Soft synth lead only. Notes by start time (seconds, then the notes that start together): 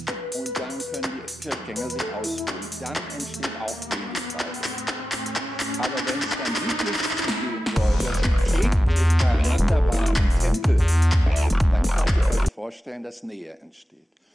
0.08 B4
0.22 B4
0.32 B4
1.76 B4
1.90 B4
2.00 A4
2.14 A4
2.24 E4
2.38 E4
7.76 B4
7.90 B4
8.00 B4
9.44 B4
9.58 B4
9.68 A4
9.82 A4
9.92 E4
10.06 E4